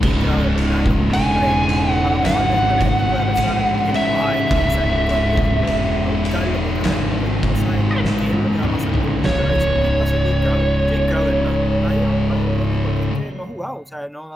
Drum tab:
CC |x---------------|----------------|----------------|
RD |--x-x-x-x-x-x-x-|x-x-x-x-x-x-----|----------------|
SD |--------o-------|--------o---o---|o---------------|
T1 |----------------|-------------o--|----------------|
T2 |----------------|--------------o-|----------------|
FT |----------------|---------------o|o---------------|
BD |o--o------o-----|o--o------o-----|----------------|